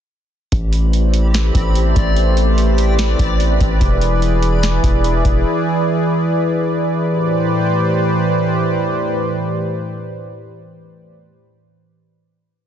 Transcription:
0.52 808-style bass A1, analog synth pad A3 E4 G4 B4 C5 D5, synth texture C4 G4 D5 B5, kick, closed hi-hat
0.73 closed hi-hat
0.93 closed hi-hat
1.14 closed hi-hat
1.34 snare, closed hi-hat
1.55 808-style bass A1, kick, closed hi-hat
1.76 closed hi-hat
1.96 808-style bass A1, kick, closed hi-hat
2.16 closed hi-hat
2.37 closed hi-hat
2.58 closed hi-hat
2.78 closed hi-hat
2.99 snare, closed hi-hat
3.19 808-style bass A1, kick, closed hi-hat
3.40 closed hi-hat
3.61 808-style bass A1, kick, closed hi-hat
3.81 808-style bass E1, analog synth pad E3 E4 G#4, kick, closed hi-hat
4.01 closed hi-hat
4.22 closed hi-hat
4.43 closed hi-hat
4.63 snare, closed hi-hat
4.84 808-style bass E1, kick, closed hi-hat
5.04 closed hi-hat
5.25 808-style bass E1, kick, closed hi-hat
7.10 analog synth pad A2 E3 G4 B4 C5 D5

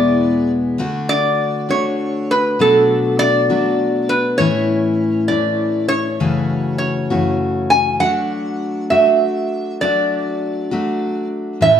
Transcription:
Already playing: steel-string acoustic guitar E2 B2 E3 G#3 B3 E4, resonator guitar played with a steel bar D5
0.78 steel-string acoustic guitar D3 A3 D4 F#4
1.09 resonator guitar played with a steel bar D5
1.69 steel-string acoustic guitar D3 A3 D4 F#4, resonator guitar played with a steel bar C#5
2.31 resonator guitar played with a steel bar B4
2.59 steel-string acoustic guitar B2 F#3 A3 D4 F#4, resonator guitar played with a steel bar A4
3.19 resonator guitar played with a steel bar D5
3.50 steel-string acoustic guitar B2 F#3 A3 D4 F#4
4.09 resonator guitar played with a steel bar B4
4.38 steel-string acoustic guitar A2 E3 A3 C#4 E4, resonator guitar played with a steel bar C#5
5.28 steel-string acoustic guitar A2 E3 A3 E4, resonator guitar played with a steel bar D5
5.88 resonator guitar played with a steel bar C#5
6.20 steel-string acoustic guitar F#2 C#3 E3 A3 C#4 F#4
6.78 resonator guitar played with a steel bar C#5
7.10 steel-string acoustic guitar F#2 C#3 E3 A3 C#4 F#4
7.70 resonator guitar played with a steel bar G#5
8.00 steel-string acoustic guitar F#3 A3 D4 F#4, resonator guitar played with a steel bar F#5
8.90 steel-string acoustic guitar F#3 A3 D4 F#4, resonator guitar played with a steel bar E5
9.81 steel-string acoustic guitar F#3 A3 D4 F#4, resonator guitar played with a steel bar D5
10.71 steel-string acoustic guitar F#3 A3 D4 F#4
11.61 steel-string acoustic guitar A2 E3 A3 C#4 E4, resonator guitar played with a steel bar E5

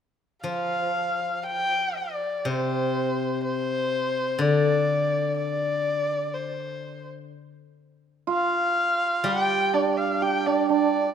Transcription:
0.44 guzheng F3, erhu F5
1.46 erhu G5
1.97 erhu D5
2.45 guzheng C3, erhu C5
3.44 erhu C5
4.39 guzheng D3, erhu D5
5.37 erhu D5
6.33 erhu C5
8.27 hammered dulcimer F4
8.31 erhu F5
9.24 guzheng G3, hammered dulcimer G4, erhu G5
9.74 hammered dulcimer D4, erhu D5
9.97 erhu F5
10.22 hammered dulcimer G4, erhu G5
10.46 hammered dulcimer D4, erhu D5
10.70 hammered dulcimer D4, erhu D5

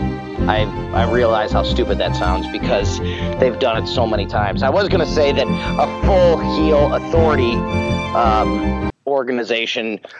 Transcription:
Already playing: viola section D#4, violin section G4 G5
0.02 double bass section C2, cello section C2, viola section C4
0.37 double bass section F1, cello section F2, viola section C4 F4, violin section F4 A5
0.57 double bass section F1, cello section F2, viola section C4
0.75 double bass section F1, cello section F2, viola section C4, violin section A4
0.94 double bass section F1, cello section F2, viola section C4, violin section D5
1.13 double bass section F1, cello section F2, viola section C4
1.31 violin section C5
1.49 cello section C2, double bass section C2, viola section C4 D#4, violin section C5 G5
1.68 double bass section C2, cello section C2, viola section C4
1.86 double bass section C2, cello section C2, viola section C4, violin section D#5
2.05 cello section C2, double bass section C2, viola section C4, violin section A5
2.24 double bass section C2, cello section C2, viola section C4
2.43 violin section G5
2.61 double bass section F1, cello section F2, viola section C4 F4, violin section G4 A5
2.81 double bass section F1, cello section F2, viola section C4
2.99 double bass section F1, cello section F2, viola section C4, violin section A4
3.17 double bass section F1, cello section F2, viola section C4, violin section D5
3.38 double bass section F1, cello section F2, viola section C4, violin section C5
3.76 double bass section F1, cello section F2, viola section C4, violin section F4
3.94 double bass section F1, cello section F2, viola section C4
4.14 double bass section F1, cello section F2, viola section C4
4.33 double bass section F1, cello section A2, viola section C4
4.52 double bass section F1, cello section G2, viola section C4
4.72 cello section F2
4.90 double bass section F1, cello section F2, french horn section A3 F4, viola section A3 C4, violin section F4 F5, clarinet F4, trumpet section C5, cor anglais C5, flute A5
5.09 double bass section F1, cello section F2, viola section A3 C4
5.28 double bass section F1, cello section F2, viola section A3 C4, violin section A4 A5
5.46 double bass section F1, cello section F2, viola section A3 C4, violin section D5 D6
5.64 double bass section F1, cello section F2, viola section A3 C4
5.83 violin section C5 C6
6.02 double bass section C2, cello section C2, timpani C3, viola section G3 D#4, french horn section G3 D#4, clarinet D#4, violin section C5 C6, flute G5
6.22 double bass section C2, cello section C2, viola section G3 D#4
6.40 cello section C2, double bass section C2, viola section G3 D#4, violin section A4 A5
6.58 cello section C2, double bass section C2, viola section G3 D#4, violin section G4 G5
6.78 double bass section C2, cello section C2, viola section G3 D#4
7.14 double bass section F1, cello section F2, french horn section A3 F4, viola section A3 F4, violin section F4 F5, clarinet F4, trumpet section C5, cor anglais C5, flute A5
7.33 double bass section F1, cello section F2, viola section A3 F4
7.52 double bass section F1, cello section F2, viola section A3 F4, violin section A4 A5
7.70 double bass section F1, cello section F2, viola section A3 F4, violin section D5 D6
7.89 double bass section F1, cello section F2, viola section A3 F4
8.08 violin section C5 C6
8.24 double bass section C2, cello section C2, viola section G3 D#4, french horn section G3 D#4, clarinet D#4, violin section C5 C6, flute G5
8.43 double bass section C2, cello section C2, viola section G3 D#4
8.62 double bass section C2, cello section C2, viola section G3 D#4, violin section A4 A5
8.80 double bass section C2, cello section C2, viola section G3 D#4, violin section G4 G5

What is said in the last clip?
I I realize how stupid that sounds because they've done it so many times. I was going to say that a full heel authority um, organization,